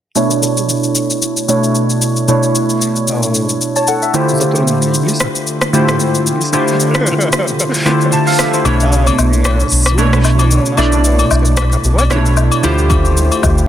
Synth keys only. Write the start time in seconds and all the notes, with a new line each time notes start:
0.15 B2 A3 D4 E4 C#5
1.48 B2 A3 D4 E4 C#5
2.28 B2 A3 D4 E4 C#5
3.76 C#5 A5
3.88 A4 F#5
4.03 E5
4.14 D3 A3 E4 F4 G4 C5
5.73 D3 A3 E4 F4 G4 C5
6.53 D3 A3 E4 F4 G4 C5
7.85 D3 A3 E4 F4 G4 C5
8.13 C5 A5
8.27 A4 F5
8.39 G4 E5
8.54 E4 C5
8.65 B2 A3 D4 E4 C#5
9.98 B2 A3 D4 E4 C#5
10.77 B2 A3 D4 E4 D5
12.10 B2 A3 D4 E4 C#5
12.63 D3 A3 E4 F4 G4 C5